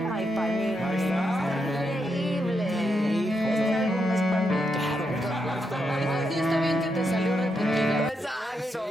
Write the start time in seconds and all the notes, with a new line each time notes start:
0.12 A3
0.76 F#3
1.39 C#3
2.04 F3
2.65 G#3
3.26 A3
3.87 F#3
4.49 D3
5.11 B2
5.70 C#3
6.33 E3
6.93 F#3
7.55 D3 A3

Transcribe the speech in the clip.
My Panini. Ahí está. increíble. Sí, ¿cómo este no? álbum es para mí. Claro, supuesto. Eso sí está bien que te salió repetida. Exacto.